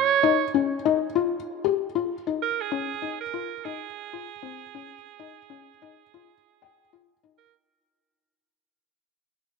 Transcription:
Already playing: C#5
0.23 D#4
0.54 C#4
0.85 D#4
1.15 F4
1.64 G4
1.95 F4
2.27 D#4
2.42 A#4
2.61 G#4
2.72 C#4
3.02 D#4
3.21 A#4
3.34 F4
3.65 D#4 G#4
4.13 F4
4.43 C4
4.75 C#4
5.20 D#4
5.50 C#4
5.82 D#4
6.14 F4
6.62 G5
6.93 F4
7.23 D#4
7.38 A#4

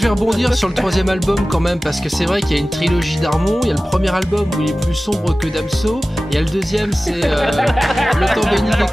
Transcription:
0.02 F1 G#3 C4 D#4 F4 G#4, kick, closed hi-hat
0.17 closed hi-hat
0.32 F2, closed hi-hat
0.47 kick, closed hi-hat
0.62 F1, finger snap, closed hi-hat
0.77 closed hi-hat
0.92 F2 G#3 C4 D#4 F4, kick, closed hi-hat
1.07 closed hi-hat
1.22 F1, closed hi-hat
1.37 F1 G#3 C4 D#4 F4, closed hi-hat
1.52 F2, kick, closed hi-hat
1.67 closed hi-hat
1.82 C2, finger snap, closed hi-hat
1.97 closed hi-hat
2.12 D2, closed hi-hat
2.27 closed hi-hat
2.42 D#2 A#3 D4 D#4 G4, kick, closed hi-hat
2.57 closed hi-hat
2.72 D#3, closed hi-hat
2.87 A#3 D4 D#4 G4 A#4, kick, closed hi-hat
3.02 D#2, finger snap, closed hi-hat
3.17 closed hi-hat
3.32 D#3 D5, kick, closed hi-hat
3.47 closed hi-hat
3.62 D#2, closed hi-hat
3.77 D#2, closed hi-hat
3.92 D#3, kick, closed hi-hat
4.07 closed hi-hat
4.22 D#2, finger snap, closed hi-hat
4.37 closed hi-hat
4.52 G#1 G#3 C4 D#4 G4 C5, closed hi-hat
4.67 closed hi-hat
4.82 kick, closed hi-hat
4.97 closed hi-hat
5.12 G#2, closed hi-hat
5.27 G#4, kick, closed hi-hat
5.42 G#1 C5, finger snap, closed hi-hat
5.57 closed hi-hat
5.72 G#2 G#3 C4 D#4 G4, kick, closed hi-hat
5.87 closed hi-hat
6.02 G#1, closed hi-hat
6.17 G#1 G#3 C4 D#4 G4, closed hi-hat
6.32 G#2, kick, closed hi-hat
6.47 closed hi-hat
6.62 G#1, finger snap, closed hi-hat
6.77 closed hi-hat
6.92 A1, kick, closed hi-hat
7.07 closed hi-hat
7.22 A#1 G#3 A#3 D#4 F4 G#4, kick, closed hi-hat
7.37 closed hi-hat
7.52 A#2, closed hi-hat
7.67 G#3 A#3 D#4 G4 A#4, kick, closed hi-hat
7.82 A#1, snare, clap, closed hi-hat
7.97 closed hi-hat
8.13 A#2 D5, kick, closed hi-hat
8.27 closed hi-hat
8.42 A#1 C5, closed hi-hat
8.57 A#1, closed hi-hat
8.72 A#2, kick, closed hi-hat
8.87 closed hi-hat

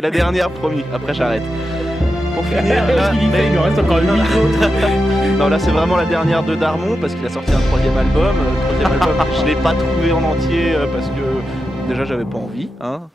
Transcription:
0.17 C2 C3 G3 C4 E4 G4 C5 E5, taiko
0.48 C4 G4
0.79 G3 E4
1.08 E3 C4 E4 G4 E5
1.40 G3 E4
1.70 C4 G4
2.00 D2 F3 D4 F4 A4 D5 F5, taiko
2.31 A3 D4
2.61 F3 F4
2.90 D3 A3 D4 D5
3.20 F3 F4
3.50 A3 D4
3.80 C2 C3 E3 C4 E4 G4 C5 E5, taiko
4.12 C4 E4
4.42 E4 G4, taiko mid
4.70 G3 C4 E4 G4 G5
5.03 E4 G4
5.32 C4 E4
5.61 F2 A3 F4 A4 F5 A5, taiko
5.95 C4 A4
6.24 A3 F4, taiko mid
6.57 C4 A4
6.88 A3 F4
7.18 C4 A4
7.47 C2 C3 C4 E4 G4 C5 E5, concert bass drum, taiko, crash
7.54 C3
7.61 C3
7.68 C3
7.74 C3
7.80 C3
7.87 C3
7.94 C3
8.01 C3
8.07 C3
8.13 C3
8.20 C3
8.26 C3
8.32 C3
8.39 C3
8.45 C3
8.51 C3
8.58 C3
8.65 C3
8.71 C3
8.77 C3
8.84 C3
8.91 C3
8.98 C3
9.04 C3
9.11 C3
9.18 C3
9.24 C3
9.30 C3
9.37 C3
9.44 C3
9.50 C3
9.56 C3
9.63 C3
9.69 C3
9.77 C3
9.83 C3
9.90 C3
9.97 C3
10.04 C3
10.11 C3
10.18 C3
10.25 C3
10.31 C3
10.38 C3
10.45 C3
10.52 C3
10.58 C3
10.65 C3
10.71 C3
10.78 C3
10.85 C3
10.92 C3
10.99 C3
11.06 C3
11.13 C3
11.19 C3
11.26 C3
11.33 C3
11.40 C3
11.46 C3
11.54 C3
11.60 C3
11.67 C3
11.73 C3
11.80 C3
11.87 C3
11.94 C3
12.01 C3
12.07 C3
12.13 C3
12.19 C3
12.26 C3
12.32 C3

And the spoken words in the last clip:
la dernière promis. Après j'arrête. Pour finir, là, il dit ça, mais- il nous reste encore 8 Non, non. autres. non là c'est vraiment la dernière de Darmon parce qu'il a sorti un troisième album. Euh, Le troisième album, je l'ai pas trouvé en entier euh, parce que déjà j'avais pas envie. hein.